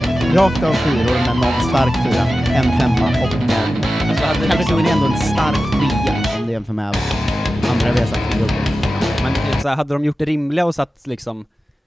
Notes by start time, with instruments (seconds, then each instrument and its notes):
0.02 picked electric bass E1, distorted electric guitar E2 B2, kick, open hi-hat
0.08 lead electric guitar E5
0.17 distorted electric guitar E2 B2, lead electric guitar D5, kick
0.21 picked electric bass E2, lead electric guitar C#5
0.28 distorted electric guitar E2 B2
0.32 lead electric guitar C5
0.37 picked electric bass E1, distorted electric guitar E2 B2, kick, open hi-hat
0.42 lead electric guitar B4
0.54 picked electric bass B1, distorted electric guitar E2 B2, kick
0.63 distorted electric guitar E2 B2
0.68 distorted electric guitar D2, lead electric guitar E5
0.73 picked electric bass D1, distorted electric guitar A2 D3, lead electric guitar D5, snare, open hi-hat
0.87 distorted electric guitar D2 A2, lead electric guitar F#4
0.92 picked electric bass E1, lead electric guitar A4
0.98 distorted electric guitar D2 A2
1.03 distorted electric guitar F2 C3, lead electric guitar D5
1.07 picked electric bass F1, distorted electric guitar F3, lead electric guitar C5, kick, open hi-hat
1.15 lead electric guitar F5
1.22 picked electric bass D1, distorted electric guitar F2 C3, lead electric guitar A5, kick
1.28 lead electric guitar C6
1.33 distorted electric guitar F2 C3
1.38 lead electric guitar B5
1.42 picked electric bass E1, distorted electric guitar E2 B2 E3, lead electric guitar G#5, kick, open hi-hat
1.54 lead electric guitar B5
1.60 distorted electric guitar E2 B2, picked electric bass E2, kick
1.64 lead electric guitar D6
1.69 distorted electric guitar E2 B2
1.73 lead electric guitar C#6
1.77 picked electric bass E1, distorted electric guitar E2 B2, lead electric guitar B5, kick, open hi-hat
1.89 lead electric guitar A5
1.94 picked electric bass B1, distorted electric guitar E2 B2, lead electric guitar G#5, kick
2.03 distorted electric guitar E2 B2, lead electric guitar F#5
2.11 picked electric bass E1, distorted electric guitar E2 B2, snare, open hi-hat
2.16 lead electric guitar G#5
2.25 distorted electric guitar E2 B2, lead electric guitar E5
2.29 picked electric bass E1
2.34 distorted electric guitar E2 B2, lead electric guitar F#5
2.43 picked electric bass E1, distorted electric guitar E2 B2, lead electric guitar D5, kick, open hi-hat
2.50 lead electric guitar E5
2.60 picked electric bass E1, distorted electric guitar E2 B2, lead electric guitar F#5, kick
2.69 distorted electric guitar E2 B2, lead electric guitar G#5
2.78 picked electric bass E1, distorted electric guitar E2 B2, lead electric guitar A5, kick, open hi-hat
2.87 lead electric guitar G#5
2.94 picked electric bass E2, distorted electric guitar B2, lead electric guitar F#5, kick
2.99 distorted electric guitar E2, lead electric guitar E5
3.06 distorted electric guitar E2 B2, lead electric guitar D5
3.14 picked electric bass E1, distorted electric guitar E2 B2, lead electric guitar E5, kick, open hi-hat
3.24 lead electric guitar G#4
3.31 picked electric bass G#1, distorted electric guitar E2 B2, kick
3.41 distorted electric guitar E2 B2
3.48 picked electric bass G1, distorted electric guitar G2 D3 G3, snare, open hi-hat
3.64 picked electric bass G#1, distorted electric guitar G2 D3
3.74 distorted electric guitar G2 D3
3.83 picked electric bass A1, distorted electric guitar A2 E3 A3, kick, open hi-hat
4.00 picked electric bass A1, distorted electric guitar A2 E3, lead electric guitar F#5, kick
4.10 distorted electric guitar A2 E3, lead electric guitar D#5
4.17 picked electric bass C#1, distorted electric guitar C#2 G#2 C#3, lead electric guitar E5, kick, open hi-hat
4.27 lead electric guitar D5
4.34 picked electric bass C#2, distorted electric guitar C#2 G#2, lead electric guitar B4, kick
4.42 distorted electric guitar C#2 G#2, lead electric guitar D5
4.49 picked electric bass C#1, lead electric guitar E5, kick, open hi-hat
4.53 distorted electric guitar C#2 G#2, lead electric guitar A5
4.67 picked electric bass G#1, distorted electric guitar C#2 G#2, lead electric guitar C#6, kick
4.77 distorted electric guitar C#2 G#2, lead electric guitar A#5
4.85 picked electric bass C#1, distorted electric guitar C#2 G#2, lead electric guitar B5, snare, open hi-hat
5.04 picked electric bass C#1, distorted electric guitar C#2 G#2
5.11 distorted electric guitar C#2 G#2, lead electric guitar G#5
5.20 picked electric bass C#1, distorted electric guitar C#2 G#2, lead electric guitar F#5, kick, open hi-hat
5.28 lead electric guitar G#5
5.35 picked electric bass C#1, distorted electric guitar C#2 G#2, lead electric guitar B5, kick
5.45 distorted electric guitar C#2 G#2, lead electric guitar C6
5.54 picked electric bass C#1, distorted electric guitar C#2 G#2, lead electric guitar C#6, kick, open hi-hat
5.65 lead electric guitar D6
5.72 picked electric bass C#2, distorted electric guitar C#2 G#2, lead electric guitar C#6, kick
5.80 distorted electric guitar C#2 G#2, lead electric guitar B5
5.85 lead electric guitar A5
5.90 picked electric bass C#1, distorted electric guitar C#2 G#2, lead electric guitar G#5, kick, open hi-hat
6.07 picked electric bass G#1, distorted electric guitar C#2 G#2, kick
6.13 distorted electric guitar C#2 G#2, lead electric guitar F#5
6.24 lead electric guitar E5, kick, crash
6.29 lead electric guitar G#4
6.93 picked electric bass C#1, distorted electric guitar C#2 G#2 C#3, string section D#4, kick, crash
6.97 string section C#3 G#3 E4
7.11 picked electric bass D1, distorted electric guitar D2 A2 D3, kick
7.27 picked electric bass G#1, distorted electric guitar G#2 D#3 G#3, kick, crash
7.45 picked electric bass C#1, distorted electric guitar C#2 G#2, kick
7.61 picked electric bass F#1, distorted electric guitar F#2 C#3 F#3, snare, crash
7.79 picked electric bass C#1, distorted electric guitar C#2 G#2 C#3, kick
7.97 picked electric bass C#1, distorted electric guitar C#2 G#2, kick, crash
8.14 picked electric bass D1, distorted electric guitar D2 A2 D3, kick
8.31 picked electric bass C#1, distorted electric guitar C#2 G#2, kick, crash
8.49 picked electric bass C#1, distorted electric guitar C#2 G#2 C#3, kick
8.66 picked electric bass C#1, distorted electric guitar C#2 G#2, kick, crash
8.83 picked electric bass G1, distorted electric guitar G2 D3 G3, kick
9.00 picked electric bass C#1, distorted electric guitar C#2 G#2 C#3, string section C#4, snare, crash
9.17 picked electric bass E1, distorted electric guitar E2 B2 E3, kick
9.35 picked electric bass G#1, distorted electric guitar G#2 D#3 G#3, kick, crash
9.53 picked electric bass C#1, distorted electric guitar C#2 G#2 C#3, kick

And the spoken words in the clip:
rakt av fyror med någon stark fyra, en femma och en... Alltså hade Calvert liksom- Lewin är ändå en stark trea, om det jämför med andra vi har satt treor på. Kanske, men så här, hade de gjort det rimliga och satt liksom